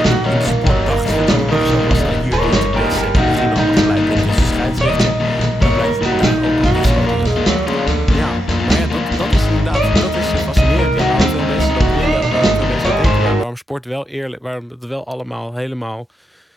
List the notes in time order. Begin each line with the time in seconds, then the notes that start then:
Already playing: D#3 G3 A#3 D#4
0.04 A#1 F#4, snare, ride
0.25 D#3 G3 A#3 C#4 D#4
0.46 A#1 A#3, snare, ride
0.65 G1 D#3 G3 A#3 D#4, kick, ride
0.69 F#3
0.89 A#3
1.05 G1 D#3 G3 A#3 D#4, snare, ride
1.10 D#3
1.17 D#3 G3 A#3 D#4
1.28 A#1 C#3, snare, ride
1.49 D#3 G3 A#3 D#4
1.69 A#1, snare, ride
1.79 D#3 G3 A#3 D#4
1.90 D#1 D#3 G3 A#3 D#4, kick, ride
2.31 D#1 A#4 C#5, snare, ride
2.42 D#3 G3 A#3 D#4
2.52 G1 A#4 C#5, snare, ride
2.73 D#3 G3 A#3 D#4 G4 A#4
2.92 G1 G4, snare, ride
2.98 A#4
3.15 A#1 D#3 G3 A#3 D#4 F#4, kick, ride
3.37 D#4 F#4
3.56 A#1 D#3 G3 A#3 D#4, snare, ride
3.66 D#3 G3 A#3 D#4
3.76 G1, snare, ride
3.97 D#3 G3 A#3 D#4
4.16 G1, snare, ride
4.29 D#3 G3 A#3 D#4
4.38 D#1 D#3 G3 A#3 D#4, kick, ride
4.77 D#1 D#5, snare, ride
4.89 D#3 G3 A#3 D#4
4.98 A#1, snare, ride
5.20 D#3 G3 A#3 D#4
5.39 A#1, snare, ride
5.61 G1 D#3 G3 A#3 D#4 C#5, kick, ride
5.84 A#4
6.01 G1 D#3 G3 A#3 D#4, snare, ride
6.05 F#4
6.12 D#3 G3 A#3 D#4
6.22 A#1 D#4, snare, ride
6.44 D#3 G3 A#3 D#4
6.63 A#1 F#4, kick, snare, ride
6.75 D#3 G3 A#3 D#4
6.84 A#1 F3 A#3 C#4 D4 F4, kick, snare, ride
7.06 A#3
7.24 A#1 G#3, snare, ride
7.36 F3 A#3 D4 F4
7.46 D2 F#3, snare, ride
7.67 C#3 F3 A#3 D4 F4
7.87 D2 D3, snare, ride
8.08 F2 F3 A#3 D4 F4, kick, ride
8.48 F2 F3 A#3 D4 F4, snare, ride
8.59 F3 A#3 D4 F4
8.69 D2, snare, ride
8.91 F3 A#3 D4 F4
9.10 D2, snare, ride
9.21 F3 A#3 D4 F4
9.31 G#1 D#3 G#3 C4 D#4, kick, snare, ride
9.71 G#1 D#5, snare, ride
9.83 D#3 G#3 C4 D#4
9.92 D#2, snare, ride
10.14 D#3 G#3 C4 D#4
10.33 D#2, snare, ride
10.56 C2 D#3 G#3 C4 D#4 D#5, kick, ride
10.79 A#4
10.97 C2 D#3 G#3 C4 D#4 F#4, snare, ride
11.08 D#3 G#3 C4 D#4
11.18 D#2 C4, snare, ride
11.39 D#3 G#3 C4 D#4
11.58 C#2 D#4, snare, ride
11.70 D#3 G#3 C4 D#4
11.80 D#1 D#3 G3 A#3 D#4 F#4, kick, ride
12.02 D#4
12.21 D#1 D#4, snare, ride
12.32 D#3 G3 A#3 D#4
12.42 G1, snare, ride
12.62 D#3 G3 A#3 D#4
12.83 G1 G4 D#5, snare, ride
13.04 G#1 D#3 G#3 C4 D#4 G#4 C5, kick, snare, ride
13.25 F#4 A#4